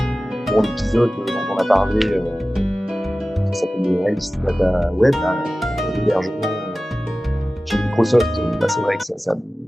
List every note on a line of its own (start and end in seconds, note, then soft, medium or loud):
0.00 0.11 B1 medium
0.00 2.56 B2 medium
0.00 0.30 B3 medium
0.00 0.48 G#4 medium
0.30 1.27 B3 medium
0.30 0.61 C#4 medium
0.30 0.94 B4 medium
0.46 0.71 F#1 medium
0.46 0.63 D#5 medium
0.62 2.62 C#4 medium
0.62 1.26 C#5 medium
0.79 0.91 F#1 medium
0.94 1.91 B4 medium
1.27 2.87 B3 medium
1.27 1.59 C#5 medium
1.59 2.20 B4 medium
1.75 2.00 F#1 medium
1.91 2.89 B4 medium
2.08 2.33 F#1 medium
2.40 2.52 B1 medium
2.55 2.69 G1 medium
2.55 5.14 G3 medium
2.88 3.83 D4 medium
2.88 3.19 E4 medium
2.88 3.51 B4 medium
3.04 3.29 D2 medium
3.20 5.20 E4 medium
3.36 3.49 G2 medium
3.52 4.47 B4 medium
3.84 5.20 D4 medium
4.17 4.30 G1 medium
4.33 4.84 E1 medium
4.49 5.20 B4 medium
4.82 5.07 D2 medium
5.13 5.27 D#2 medium
5.13 8.63 D#3 medium
5.13 5.63 A#4 medium
5.45 6.42 D#4 medium
5.45 5.76 F#4 medium
5.45 6.09 A#4 medium
5.62 5.87 A#1 medium
5.62 5.79 F5 medium
5.78 7.78 F#4 medium
5.78 6.42 D#5 medium
5.95 6.07 A#1 medium
6.10 7.06 A#4 medium
6.42 8.04 D#4 medium
6.42 6.75 D#5 medium
6.75 7.36 C#5 medium
6.91 7.16 A#1 loud
7.07 7.78 A#4 medium
7.24 7.49 C#2 medium
7.56 7.69 D#2 medium
7.70 7.85 G#1 loud
7.70 9.04 G#2 medium
7.70 8.16 G#4 medium
8.04 9.00 B3 medium
8.04 8.35 D#4 medium
8.04 9.04 B4 medium
8.20 8.46 D#2 medium
8.20 8.61 D#5 loud
8.36 9.04 D#4 medium
8.53 8.65 G#2 medium
8.61 8.68 B4 medium
8.69 8.99 A#4 medium
9.00 9.04 B3 medium
9.00 9.04 B4 medium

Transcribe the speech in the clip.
bon, l'épisode dont on a parlé, euh, ça s'appelle le Rails Data Web, l'hébergement chez Microsoft, bah, c'est vrai que ça, ça,